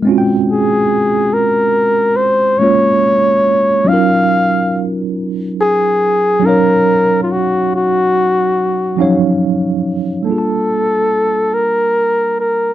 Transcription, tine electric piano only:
\new Staff \with { instrumentName = "Tine electric piano" } { \time 6/8 \key ees \lydian \tempo 4. = 47 <aes c' des' f' fis' g''>2. | <aes bes des' f' des''>4. <ges des' ees' f' bes'>4.~ | <ges des' ees' f' bes'>4. <ges des' ees' des'' f''>4.~ | <ges des' ees' des'' f''>4. <f ges des' ees' des'' f''>4. |
<g bes d' f' aes' a''>2. | }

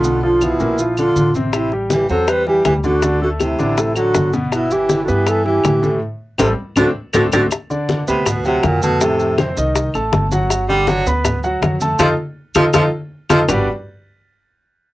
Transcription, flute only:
\new Staff \with { instrumentName = "Flute" } { \time 4/4 \key g \major \tempo 4 = 161 f'8 f'8 e'4. f'4 r8 | e'8 r8 g'8 a'8 b'8 g'8 g'8 fis'8~ | fis'8 fis'8 e'4. fis'4 r8 | e'8 g'8.~ g'32 fis'32 g'8 a'8 g'4. |
r4 a'8 r8 fis'8 r8 fis'8 fis'8 | r1 | r1 | r1 |
r1 | r1 | }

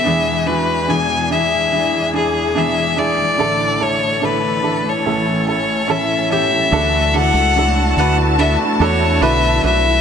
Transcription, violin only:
\new Staff \with { instrumentName = "Violin" } { \time 4/4 \key d \major \tempo 4 = 72 e''8 b'8 gis''8 e''4 gis'8 e''8 d''8~ | d''8 cis''8 b'8. cis''8. cis''8 e''8 e''8~ | e''8 fis''4 fis''8 e''8 cis''8 e''8 e''8 | }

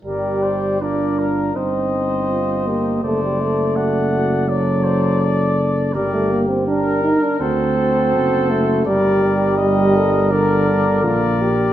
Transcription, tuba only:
\new Staff \with { instrumentName = "Tuba" } { \clef bass \time 4/4 \key g \minor \tempo 4 = 82 g,,2 g,,2 | fis,,1 | g,,4. r8 d,4 fis,,4 | g,,2. bes,,4 | }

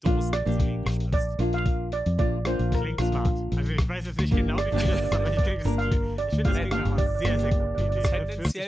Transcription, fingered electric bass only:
\new Staff \with { instrumentName = "Fingered electric bass" } { \clef bass \time 4/4 \key bes \major \tempo 4 = 113 bes,,8. bes,,8. bes,,4 bes,,4~ bes,,16 f,16 | bes,,8. bes,,8. bes,,4 bes,,4~ bes,,16 d,16 | g,,8. g,,8. g,,4 g,,4~ g,,16 d,16 | g,,8. g,,8. g,,4 g,,4~ g,,16 d,16 | }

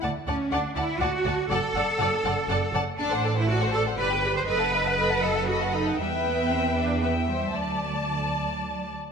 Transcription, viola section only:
\new Staff \with { instrumentName = "Viola section" } { \time 3/4 \key d \major \tempo 4 = 119 d''8 d''8 d''8 d''8 d''8 d''8 | d''8 d''8 d''8 d''8 d''8 d''8 | \key d \mixolydian a'16 c''16 a'16 c''16 a'16 c''16 a'16 c''16 g'16 b'16 g'16 b'16 | a'16 b'16 a'16 b'16 a'16 b'16 a'16 b'16 a'16 b'16 a'16 b'16 |
b'2 b'8 c''8 | d''2~ d''8 r8 | }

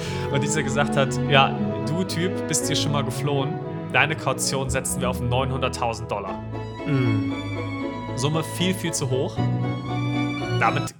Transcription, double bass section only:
\new Staff \with { instrumentName = "Double bass section" } { \clef bass \time 3/4 \key e \major \tempo 4 = 116 fis,,4 fis,,4 fis,,4 | gis,,4 gis,,4 a,,4 | a,,4 gis,,4 b,,4 | e,2~ e,8 r8 |
\key a \major a,,4 a,,4 gis,,4 | a,,4 a,,4 a,,4 | b,,4 b,,4 ais,,4 | }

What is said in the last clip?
Und dieser gesagt hat: Ja, du Typ, bist hier schon mal geflohen. Deine Kaution setzen wir auf 900.000 Dollar. Mhm. Summe viel, viel zu hoch. Damit